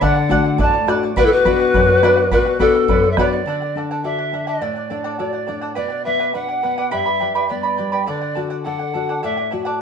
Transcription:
0.01 D3 A4 D5 F#5, bombo low
0.16 D5 F#5
0.29 A3 D4 F#4 A4 D5 F#5, bombo low
0.44 D5 F#5
0.58 A2 A4 D5 E5 F#5 A5, bombo low
0.64 D5
0.73 D5 F#5
0.87 A3 D4 F#4 A4 D5 F#5, bombo rim
1.03 D5 F#5
1.16 B2 F#4 B4 D5 F#5, bombo low
1.24 E4 A4
1.31 F#4 B4 D5 F#5
1.45 B3 D4 F#4 B4 D5 F#5, bombo low
1.60 D5 F#5
1.74 F#2 B4 D5 F#5, bombo low
1.88 D5 F#5
2.02 B3 D4 F#4 B4 D5 F#5, bombo rim
2.17 D5 F#5
2.31 B2 F#4 B4 D5 F#5, bombo low
2.46 D5 F#5
2.59 B3 D4 F#4 A4 B4 D5 F#5, bombo low
2.75 D5 F#5
2.88 F#2 B4 D5 F#5, bombo low
3.04 D5 F#5
3.11 E5
3.17 B3 D4 F#4 B4 D5 F#5, bombo rim, bombo low
3.32 D5 F#5
3.46 D3 A4 D5 F#5
3.62 D5 F#5
3.76 D4 A4 D5 F#5
3.91 A4 D5 F#5
4.04 F#4 A4 D5 E5 F#5
4.19 D5 F#5
4.33 D4 A4 D5 F#5
4.47 A4 D5 F#5
4.61 A2 A4 D5 F#5
4.76 D5 F#5
4.90 D4 A4 D5 F#5
5.04 A4 D5 F#5
5.19 F#4 A4 D5 F#5
5.33 D5 F#5
5.47 D4 A4 D5 F#5
5.62 A4 D5 F#5
5.75 B2 B4 D5 F#5
5.90 D5 F#5
6.05 B3 B4 D5 E5 F#5
6.19 B4 D5 F#5
6.34 D4 B4 D5 F#5
6.48 D5 F#5
6.63 B3 B4 D5 F#5
6.78 B4 D5 F#5
6.91 G2 G4 B4 D5 E5 G5 B5
7.06 B4 D5 B5
7.20 G3 B4 D5 G5 B5
7.35 G4 B4 D5 G5 B5
7.49 B3 B4 D5 G5 B5
7.63 B4 D5 B5
7.77 G3 B4 D5 G5 B5
7.92 G4 B4 D5 G5 B5
8.06 D3 A4 D5 F#5
8.21 D5 F#5
8.35 F#4 A4 D5 F#5
8.50 A4 D5 F#5
8.65 A4 D5 F#5
8.79 D5 F#5
8.94 F#4 A4 D5 F#5
9.09 A4 D5 F#5
9.23 A2 A4 D5 E5 F#5
9.37 D5 F#5
9.51 F#4 A4 D5 F#5
9.65 A4 D5 F#5

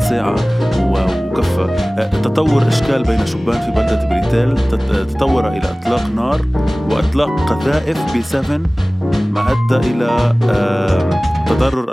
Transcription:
0.01 G#1, brush sweep, kick, snare
0.05 F5
0.24 C3 F3 A#3 D#4 G#4
0.36 A#1, kick, snare, hi-hat pedal
0.41 C5
0.48 snare
0.58 C3 F3 A#3 D#4 D#5, snare
0.71 C2, kick, snare, hi-hat pedal
0.78 F5
0.94 E5, snare
1.07 C#2, brush sweep, kick, snare
1.12 D#5
1.30 C3 F3 A#3 D#4 G#4
1.42 F2, kick, snare, hi-hat pedal
1.48 C5
1.68 D#5
1.77 G2, kick, snare, hi-hat pedal
1.82 F5
2.00 snare
2.12 G#2 C3 F3 A#3 D#4, brush sweep, kick, snare
2.45 A#2 C3 D#3 F3 A#3, hi-hat pedal, mid tom
2.51 F5
2.59 snare
2.70 E5, snare
2.81 C3, snare
3.04 F5, kick, crash
3.16 F2 C3 D#3 F3 A#3, brush sweep, kick, snare
3.52 C2 F5, kick, snare, hi-hat pedal
3.74 E5, kick, snare
3.86 C#2, kick, snare, hi-hat pedal
4.11 F5
4.22 A#1 C3 F3 A#3 D4, brush sweep, kick, snare
4.56 C2, kick, snare, hi-hat pedal
4.79 snare
4.92 D2, kick, snare
5.15 G#5
5.26 D#2 D#3 G#3 C#4 F#4 F5 F#5, brush sweep, kick, snare
5.62 F2, kick, snare, hi-hat pedal
5.85 F5, snare
5.97 C#2, kick, snare, hi-hat pedal
6.31 B1, brush sweep, kick, snare
6.54 D#3 G3 A3 D4
6.66 D#2, kick, snare, hi-hat pedal
6.89 snare
7.01 D2, kick, snare
7.24 D#3 G#3 C#4 F#4 B5, muted upright bass stroke
7.37 E2, brush sweep, kick, snare
7.41 A#5
7.60 snare
7.72 D#2, kick, snare, hi-hat pedal
7.94 D#3 G#3 C#4 F#4 G#5, snare
8.06 E2, kick, snare, hi-hat pedal
8.19 snare
8.30 snare
8.42 F2, brush sweep, kick, snare
8.65 kick
8.77 F#2, kick, snare
9.01 D#3 G#3 C#4 F4
9.12 G#2, kick, snare, hi-hat pedal
9.35 C#6, snare
9.47 A#2, brush sweep, kick, snare
9.52 C6
9.70 D#3 G#3 C#4 F4
9.82 C#3, kick, snare, hi-hat pedal
10.08 A#5
10.18 A#2, kick, snare, hi-hat pedal
10.41 C3 A#3 F4 F#4, snare
10.53 G#2, brush sweep, kick, snare
10.88 F2 C3 F3 A#3 D#4 D#5, hi-hat pedal, mid tom
10.99 mid tom
11.11 G#5, mid tom
11.23 D#2, floor tom, hi-hat pedal
11.34 floor tom
11.46 C#2 C3 F3 A#3 D#4, snare
11.58 brush sweep, kick, snare, crash

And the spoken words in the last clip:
ساعة وكفى. آه تطور إشكال بين شبان في بلدة بريتيل تطور إلى إطلاق نار وإطلاق قذائف ب 7 ما أدى إلى آه تضرر